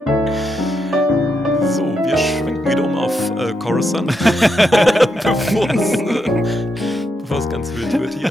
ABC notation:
X:1
M:4/4
L:1/8
Q:"Swing" 1/4=116
K:G#phr
V:1 name="Grand piano"
[EAce]3 [=DF=d]2 [Dd] c [Ee] | [DFAd]2 [Cc] [^B,DF^B]4 z | [K:Fm] z2 [cea]2 [ceg]2 [GAe]2 | [FAd]4 z4 |]
V:2 name="Grand piano" clef=bass
=D,,2 [F,C=D] z [A,,,C,]2 [F,CD] z | [D,,D,]2 [F,D] z G,,2 [E,F,G,^B,] z | [K:Fm] [F,,F,]2 [F,G,A,E] z C,,2 [F,G,A,E] z | [B,,,B,,]2 [A,B,D] z E,,2 [G,DE] z |]